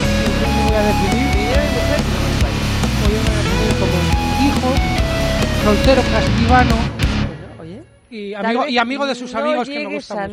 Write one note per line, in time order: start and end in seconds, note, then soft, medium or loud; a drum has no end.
0.02 0.21 E1 medium
0.02 0.25 C#2 loud
0.02 0.24 G#2 medium
0.02 0.26 C#3 loud
0.02 0.42 C#5 loud
0.02 open hi-hat medium
0.25 0.43 C#1 medium
0.25 0.47 C#2 medium
0.25 0.47 G#2 medium
0.25 0.47 C#3 medium
0.25 snare loud
0.25 open hi-hat loud
0.45 0.65 C#2 medium
0.45 0.66 C#2 medium
0.45 0.66 G#2 medium
0.45 0.67 C#3 loud
0.45 1.06 G#5 loud
0.45 open hi-hat medium
0.59 snare soft
0.67 1.05 C#1 loud
0.67 0.88 C#2 loud
0.67 0.89 G#2 loud
0.67 0.89 C#3 loud
0.67 kick loud
0.67 open hi-hat medium
0.89 1.08 C#2 medium
0.89 1.09 G#2 loud
0.89 1.10 C#3 loud
0.89 open hi-hat medium
1.08 1.30 C#2 medium
1.08 1.30 C#2 loud
1.08 1.30 G#2 loud
1.08 1.31 C#3 loud
1.08 1.49 F#5 loud
1.12 snare loud
1.32 1.51 C#1 medium
1.32 1.52 C#2 medium
1.32 1.52 G#2 medium
1.32 1.52 C#3 loud
1.32 kick medium
1.32 open hi-hat medium
1.53 1.72 C#1 loud
1.53 1.74 C#2 loud
1.53 1.74 G#2 loud
1.53 1.75 C#3 loud
1.53 1.93 E5 medium
1.53 kick loud
1.53 open hi-hat loud
1.75 1.94 C#1 loud
1.75 1.94 C#2 medium
1.75 1.95 G#2 medium
1.75 1.96 C#3 loud
1.75 open hi-hat medium
1.96 2.14 C#1 loud
1.96 2.17 C#2 medium
1.96 2.18 G#2 medium
1.96 2.18 C#3 loud
1.96 snare loud
1.96 open hi-hat loud
2.17 2.36 C#1 loud
2.17 2.39 C#2 medium
2.17 2.39 G#2 medium
2.17 2.39 C#3 loud
2.17 open hi-hat medium
2.31 snare soft
2.40 2.59 C#1 loud
2.40 2.60 C#2 loud
2.40 2.61 G#2 loud
2.40 2.61 C#3 loud
2.40 kick loud
2.60 2.79 C#1 loud
2.60 2.82 C#2 loud
2.60 2.82 G#2 loud
2.60 2.82 C#3 loud
2.60 open hi-hat medium
2.82 3.01 B1 loud
2.82 3.04 C#2 loud
2.82 3.03 G#2 loud
2.82 3.04 C#3 loud
2.82 snare loud
2.82 open hi-hat loud
3.04 3.23 D#1 medium
3.04 3.24 C#2 medium
3.04 3.24 G#2 medium
3.04 3.24 C#3 medium
3.04 kick medium
3.04 open hi-hat medium
3.24 3.45 E1 loud
3.24 3.45 E2 loud
3.24 3.45 B2 loud
3.24 3.46 E3 loud
3.24 kick loud
3.24 crash loud
3.46 3.66 G#1 medium
3.46 3.66 E2 medium
3.46 3.66 B2 medium
3.46 3.68 E3 loud
3.46 4.07 B4 loud
3.46 open hi-hat medium
3.67 3.87 E1 loud
3.67 3.88 E2 medium
3.67 3.88 B2 medium
3.67 3.89 E3 loud
3.67 snare loud
3.89 4.09 E2 medium
3.89 4.10 B2 medium
3.89 4.10 E3 medium
3.89 open hi-hat medium
4.03 snare soft
4.10 4.49 E1 loud
4.10 4.30 E2 loud
4.10 4.31 B2 loud
4.10 4.31 E3 loud
4.10 4.51 G#5 loud
4.10 kick loud
4.10 open hi-hat medium
4.31 4.52 E2 medium
4.31 4.51 B2 medium
4.31 4.53 E3 loud
4.31 open hi-hat medium
4.53 4.72 E2 medium
4.53 4.73 E2 loud
4.53 4.73 B2 loud
4.53 4.74 E3 loud
4.53 snare loud
4.53 open hi-hat medium
4.74 4.95 D#1 medium
4.74 4.94 E2 loud
4.74 4.95 B2 loud
4.74 4.96 E3 medium
4.74 4.98 F#5 loud
4.74 kick medium
4.74 open hi-hat medium
4.95 5.16 C#1 loud
4.95 5.16 C#2 loud
4.95 5.17 G#2 loud
4.95 5.18 C#3 loud
4.95 5.39 E5 loud
4.95 kick loud
4.95 open hi-hat medium
5.17 5.37 C#1 loud
5.17 5.38 C#2 medium
5.17 5.38 G#2 medium
5.17 5.38 C#3 loud
5.17 open hi-hat medium
5.39 5.59 C#1 medium
5.39 5.59 C#2 medium
5.39 5.59 G#2 medium
5.39 5.59 C#3 medium
5.39 5.61 D#5 loud
5.39 snare loud
5.39 open hi-hat loud
5.60 5.81 C#1 loud
5.60 5.80 C#2 medium
5.60 5.81 G#2 medium
5.60 5.81 C#3 loud
5.60 6.22 C#5 medium
5.60 open hi-hat medium
5.81 6.03 C#1 loud
5.81 6.01 C#2 loud
5.81 6.01 G#2 loud
5.81 6.01 C#3 loud
5.81 kick loud
5.81 snare medium
5.96 snare medium
6.02 6.24 C#1 loud
6.02 6.23 C#2 medium
6.02 6.24 G#2 medium
6.02 6.24 C#3 medium
6.02 high tom medium
6.07 6.27 C#3 loud
6.16 high tom medium
6.25 6.46 B1 loud
6.25 6.45 C#2 medium
6.25 6.45 G#2 loud
6.25 6.46 C#3 loud
6.25 mid tom loud
6.38 mid tom medium
6.46 6.66 C#2 medium
6.46 6.67 C#2 medium
6.46 6.67 G#2 medium
6.46 6.67 C#3 loud
6.46 floor tom loud
6.59 floor tom loud
6.67 6.81 C#1 loud
6.67 6.81 C#2 medium
6.67 6.81 G#2 loud
6.67 6.82 C#3 loud
6.67 kick loud
6.67 snare loud
7.00 7.22 C#1 medium
7.00 7.18 C#2 loud
7.00 7.19 G#2 loud
7.00 7.19 C#3 loud
7.00 kick loud
7.00 crash medium